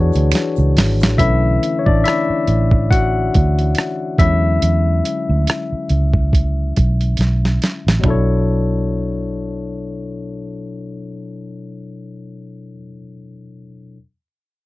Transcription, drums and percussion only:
0.13 closed hi-hat soft
0.13 shaker soft
0.32 finger snap medium
0.32 snare medium
0.32 closed hi-hat medium
0.32 shaker medium
0.56 shaker soft
0.77 snare loud
0.77 open hi-hat soft
1.00 snare loud
1.00 shaker soft
1.18 kick loud
1.18 closed hi-hat medium
1.63 closed hi-hat medium
1.86 kick medium
2.05 cross-stick medium
2.05 closed hi-hat medium
2.47 closed hi-hat soft
2.71 kick medium
2.91 kick medium
2.91 closed hi-hat medium
3.34 kick medium
3.34 closed hi-hat medium
3.59 closed hi-hat soft
3.75 cross-stick medium
3.75 closed hi-hat medium
4.18 kick loud
4.18 closed hi-hat medium
4.62 closed hi-hat medium
5.05 closed hi-hat medium
5.47 cross-stick loud
5.47 closed hi-hat medium
5.89 closed hi-hat soft
6.14 kick medium
6.33 kick medium
6.33 closed hi-hat medium
6.76 kick medium
6.76 closed hi-hat medium
7.01 closed hi-hat soft
7.17 snare soft
7.17 closed hi-hat medium
7.45 snare soft
7.62 snare medium
7.62 closed hi-hat medium
7.88 snare medium
8.04 kick medium
8.04 floor tom medium

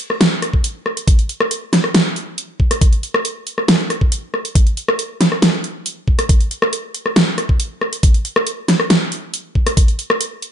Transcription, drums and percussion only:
0.10 cross-stick soft
0.21 snare loud
0.21 closed hi-hat medium
0.42 cross-stick soft
0.42 closed hi-hat soft
0.54 kick medium
0.64 closed hi-hat medium
0.86 cross-stick soft
0.97 closed hi-hat medium
1.08 kick loud
1.08 closed hi-hat medium
1.19 closed hi-hat soft
1.29 closed hi-hat soft
1.40 cross-stick medium
1.51 closed hi-hat medium
1.73 snare medium
1.73 closed hi-hat soft
1.84 cross-stick soft
1.95 snare loud
1.95 closed hi-hat medium
2.16 closed hi-hat soft
2.38 closed hi-hat medium
2.60 kick medium
2.71 cross-stick soft
2.71 closed hi-hat medium
2.81 kick loud
2.81 closed hi-hat medium
2.93 closed hi-hat soft
3.03 closed hi-hat soft
3.14 cross-stick medium
3.25 closed hi-hat medium
3.47 closed hi-hat soft
3.58 cross-stick soft
3.68 snare loud
3.68 closed hi-hat medium
3.90 cross-stick soft
3.90 closed hi-hat soft
4.01 kick medium
4.12 closed hi-hat medium
4.34 cross-stick soft
4.45 closed hi-hat medium
4.55 kick loud
4.55 closed hi-hat medium
4.67 closed hi-hat soft
4.77 closed hi-hat soft
4.88 cross-stick medium
4.99 closed hi-hat medium
5.21 snare medium
5.21 closed hi-hat soft
5.32 cross-stick soft
5.42 snare loud
5.42 closed hi-hat medium
5.64 closed hi-hat soft
5.86 closed hi-hat medium
6.08 kick medium
6.19 cross-stick soft
6.19 closed hi-hat medium
6.29 kick loud
6.29 closed hi-hat medium
6.41 closed hi-hat soft
6.51 closed hi-hat soft
6.62 cross-stick medium
6.73 closed hi-hat medium
6.94 closed hi-hat soft
7.06 cross-stick soft
7.16 snare loud
7.16 closed hi-hat medium
7.38 cross-stick soft
7.38 closed hi-hat soft
7.49 kick medium
7.60 closed hi-hat medium
7.81 cross-stick soft
7.93 closed hi-hat medium
8.03 kick loud
8.03 closed hi-hat medium
8.14 closed hi-hat soft
8.25 closed hi-hat soft
8.36 cross-stick medium
8.47 closed hi-hat medium
8.68 snare medium
8.68 closed hi-hat soft
8.80 cross-stick medium
8.90 snare loud
8.90 closed hi-hat medium
9.12 closed hi-hat soft
9.34 closed hi-hat medium
9.55 kick soft
9.67 cross-stick soft
9.67 closed hi-hat medium
9.77 kick medium
9.77 closed hi-hat medium
9.88 closed hi-hat soft
9.99 closed hi-hat soft
10.10 cross-stick medium
10.21 closed hi-hat medium
10.42 closed hi-hat soft

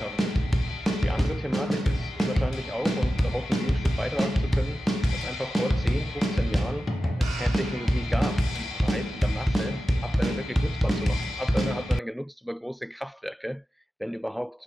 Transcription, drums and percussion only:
0.18 snare loud
0.18 crash medium
0.36 kick medium
0.52 kick loud
0.52 crash medium
0.86 snare loud
0.86 crash medium
1.03 kick medium
1.19 kick loud
1.19 snare medium
1.53 snare loud
1.70 snare loud
1.86 kick loud
1.86 crash medium
2.20 snare loud
2.20 crash medium
2.36 kick loud
2.53 crash medium
2.85 snare loud
2.85 crash medium
3.03 kick medium
3.18 kick loud
3.18 crash medium
3.51 snare loud
3.51 crash medium
3.69 kick medium
3.85 kick loud
3.85 crash medium
4.19 snare loud
4.19 crash medium
4.36 kick loud
4.52 kick loud
4.52 crash medium
4.87 snare loud
4.87 crash medium
5.04 kick loud
5.04 crash loud
5.21 crash medium
5.55 snare loud
5.55 crash medium
5.71 kick medium
5.87 kick loud
5.87 crash medium
6.21 snare loud
6.21 crash medium
6.38 kick medium
6.54 kick loud
6.54 snare medium
6.87 mid tom medium
7.04 floor tom loud
7.21 kick loud
7.21 crash loud
7.21 crash medium
7.46 kick medium
7.54 snare loud
7.54 crash medium
7.88 kick loud
7.88 crash medium
8.13 kick medium
8.21 snare loud
8.21 crash medium
8.38 kick loud
8.38 crash loud
8.55 crash medium
8.80 kick medium
8.88 snare loud
8.88 crash medium
9.21 kick loud
9.21 crash medium
9.47 kick medium
9.55 snare loud
9.55 crash medium
9.88 kick loud
9.88 crash medium
10.14 kick medium
10.22 snare loud
10.22 crash medium
10.56 kick loud
10.56 crash medium
10.81 kick medium
10.89 snare loud
10.89 crash medium
11.06 kick loud
11.06 crash loud
11.23 crash medium
11.48 kick medium
11.57 snare loud
11.57 crash medium
11.91 kick loud
11.91 crash medium

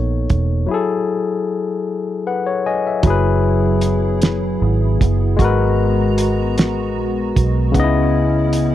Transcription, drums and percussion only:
0.30 kick medium
0.30 closed hi-hat soft
3.03 kick loud
3.03 closed hi-hat medium
3.81 closed hi-hat medium
4.22 snare loud
4.22 closed hi-hat medium
5.01 kick loud
5.01 closed hi-hat medium
5.39 kick loud
5.39 closed hi-hat medium
6.18 closed hi-hat medium
6.58 snare loud
6.58 closed hi-hat medium
7.36 kick loud
7.36 closed hi-hat medium
7.74 kick loud
7.74 closed hi-hat medium
8.53 closed hi-hat medium

